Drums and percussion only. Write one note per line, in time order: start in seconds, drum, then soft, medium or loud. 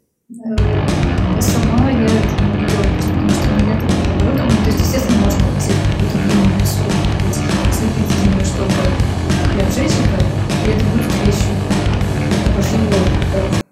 0.58 kick loud
0.58 floor tom medium
0.73 floor tom medium
0.88 snare loud
0.88 floor tom medium
1.03 kick medium
1.03 floor tom medium
1.18 kick medium
1.18 floor tom medium
1.33 floor tom medium
1.48 snare loud
1.48 floor tom medium
1.63 kick medium
1.63 floor tom medium
1.78 kick medium
1.78 floor tom medium
1.93 floor tom medium
2.08 snare loud
2.08 floor tom medium
2.23 kick medium
2.23 floor tom medium
2.38 kick medium
2.38 floor tom medium
2.53 floor tom medium
2.68 snare loud
2.68 floor tom medium
2.83 kick loud
2.83 floor tom soft
2.99 floor tom medium
3.14 floor tom medium
3.29 snare loud
3.29 floor tom medium
3.44 kick medium
3.44 floor tom medium
3.59 kick medium
3.59 floor tom medium
3.74 floor tom medium
3.89 snare loud
3.89 floor tom medium
4.04 kick medium
4.04 floor tom medium
4.20 kick medium
4.20 floor tom medium
4.34 floor tom medium
4.50 snare loud
4.50 floor tom medium
4.65 kick medium
4.65 floor tom medium
4.80 kick medium
4.80 floor tom medium
4.95 floor tom medium
5.09 snare loud
5.09 floor tom medium
5.25 kick medium
5.25 floor tom medium
5.40 kick medium
5.40 open hi-hat soft
5.69 snare loud
5.69 open hi-hat medium
5.85 kick medium
5.92 kick medium
6.00 kick medium
6.00 open hi-hat medium
6.29 snare loud
6.29 open hi-hat medium
6.45 kick medium
6.59 kick medium
6.59 open hi-hat medium
6.90 snare loud
6.90 open hi-hat soft
7.05 kick medium
7.12 kick medium
7.20 kick medium
7.20 open hi-hat medium
7.49 snare loud
7.49 open hi-hat medium
7.65 kick medium
7.80 open hi-hat medium
8.10 snare loud
8.10 open hi-hat soft
8.25 kick medium
8.33 kick medium
8.40 kick medium
8.40 open hi-hat medium
8.70 snare loud
8.70 open hi-hat medium
8.85 kick medium
9.00 kick loud
9.00 open hi-hat medium
9.30 snare loud
9.30 open hi-hat medium
9.45 kick medium
9.52 kick medium
9.60 kick medium
9.60 open hi-hat medium
9.90 snare loud
9.90 open hi-hat medium
10.05 kick medium
10.20 kick loud
10.20 open hi-hat soft
10.50 snare loud
10.50 open hi-hat soft
10.65 kick medium
10.73 kick medium
10.80 kick medium
10.80 open hi-hat medium
11.10 snare loud
11.10 open hi-hat soft
11.25 kick medium
11.40 kick medium
11.40 open hi-hat medium
11.71 snare loud
11.71 open hi-hat medium
11.86 kick medium
11.94 kick medium
12.01 kick medium
12.01 open hi-hat medium
12.31 snare loud
12.31 open hi-hat medium
12.46 kick loud
12.62 open hi-hat medium
12.92 snare loud
12.92 open hi-hat soft
13.07 kick medium
13.15 kick medium
13.22 kick medium
13.22 open hi-hat soft
13.53 snare loud
13.53 open hi-hat medium